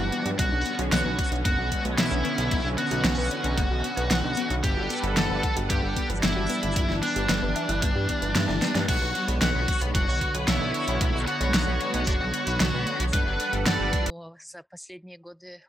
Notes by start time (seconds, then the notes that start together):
Already playing: E3 G3 D4 F#4
0.00 G1
0.12 B3, closed hi-hat
0.26 G2 G4, closed hi-hat
0.39 B1 D3 B3 C#4 F#4, kick, closed hi-hat
0.52 B1 D4
0.65 B3, closed hi-hat
0.79 B1 F#4, closed hi-hat
0.92 B1 B3 F#4, snare, closed hi-hat
1.05 B1 B4
1.18 D5, kick, closed hi-hat
1.32 B1 D4, closed hi-hat
1.45 F#1 B3 F#4, kick, closed hi-hat
1.58 B1 F#4
1.72 B3, kick, closed hi-hat
1.85 B1 B4, closed hi-hat
1.98 B1 B3 E4, snare, closed hi-hat
2.11 B1 D4
2.25 B3, closed hi-hat
2.38 B1 F#4, closed hi-hat
2.51 B1 B3, kick, closed hi-hat
2.64 B1 D4
2.78 B3 F#4, closed hi-hat
2.91 B1 F#4, closed hi-hat
3.04 B1 B3, snare, closed hi-hat
3.18 B1 B4
3.31 D5, closed hi-hat
3.44 B1 D4, closed hi-hat
3.57 F#1 B3, kick, closed hi-hat
3.71 B1 F#4
3.84 B3, closed hi-hat
3.97 B1 B4, closed hi-hat
4.11 B1 B3, snare, closed hi-hat
4.24 B1 D4
4.37 B3, closed hi-hat
4.50 B1 F#4, closed hi-hat
4.64 G1 G3 B3 D4 G4 A4 B4 F#5, kick, closed hi-hat
4.77 G1 F#4
4.90 B3, closed hi-hat
5.03 G1 G4, closed hi-hat
5.17 G1 B3 A4, snare, closed hi-hat
5.30 G1 B4
5.43 F#5, kick, closed hi-hat
5.57 G1 F#4, closed hi-hat
5.70 G2 B3 G4, kick, closed hi-hat
5.83 G1 G4
5.96 B3, kick, closed hi-hat
6.10 G1 B4, closed hi-hat
6.23 G1 B3 E4, snare, closed hi-hat
6.36 G1 F#4
6.49 B3, closed hi-hat
6.63 G1 G4, closed hi-hat
6.76 G1 E3 G3 B3, kick, closed hi-hat
6.89 G1 E4, snare
7.03 B3 D4, closed hi-hat
7.16 G1 G4, closed hi-hat
7.29 G1 B3, snare, closed hi-hat
7.42 G1 B4
7.56 E5, closed hi-hat
7.69 G1 E4, closed hi-hat
7.82 G1 B3, kick, closed hi-hat
7.95 G2 G4
8.09 B3, kick, closed hi-hat
8.22 G1 B4, closed hi-hat
8.35 G2 B3, snare, closed hi-hat
8.49 G1 E4, snare
8.62 B3, snare, closed hi-hat
8.75 G2 G4, snare, closed hi-hat
8.88 B1 D3 B3 F#4 C#5, kick, closed hi-hat, crash
9.02 B1 F#4
9.15 F#4, closed hi-hat
9.28 B1 B3, closed hi-hat
9.42 B1 B3 F#4, snare, closed hi-hat
9.55 B1 B3
9.68 F#4, kick, closed hi-hat
9.81 B1 B3, closed hi-hat
9.95 F#1 D4 F#4, kick, closed hi-hat
10.08 B1 F#4
10.21 F#4, kick, closed hi-hat
10.35 B1 B4, closed hi-hat
10.48 B1 B3 E4, snare, closed hi-hat
10.61 B1 B3
10.74 F#4, closed hi-hat
10.88 B1 B3, closed hi-hat
11.01 B1 B3, kick, closed hi-hat
11.14 B1 F#4
11.27 F#4, closed hi-hat
11.41 B1 B3, closed hi-hat
11.54 B1 B3, snare, closed hi-hat
11.67 B1 B3
11.81 F#4, closed hi-hat
11.94 B1 B3, closed hi-hat
12.07 F#1 D4, kick, closed hi-hat
12.20 B1 F#4
12.34 F#4, closed hi-hat
12.47 B1 B4, closed hi-hat
12.60 B1 B3, snare, closed hi-hat
12.73 B1 B3
12.87 F#4, closed hi-hat
13.00 B1 B3, closed hi-hat
13.13 G1 G3 D4 A4 B4 F#5, kick, closed hi-hat
13.27 G1 D4
13.40 D4, closed hi-hat
13.53 G1 G3, closed hi-hat
13.66 G1 G3 D5, snare, closed hi-hat
13.80 G1 G3
13.93 D4, kick, closed hi-hat
14.06 G1 G3, closed hi-hat